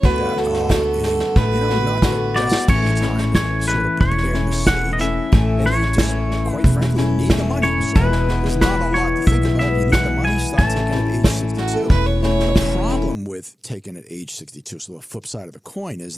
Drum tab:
CC |----------------|x---------------|----------------|----------------|
HH |----p-------p---|----p-------p---|----p-------p---|----p-------p---|
SD |o-ooo-ooo-o-o-oo|ooooo-o-ooooo-o-|o-ooo-o-ooo-o-o-|ooooo-o-ooo-o-o-|
BD |o---o---o---o---|o---o---o---o---|o---o---o---o---|o---o---o---o---|

CC |----------------|
HH |----p-------p---|
SD |ooo-o-o-o-ooo-o-|
BD |o---o---o---o---|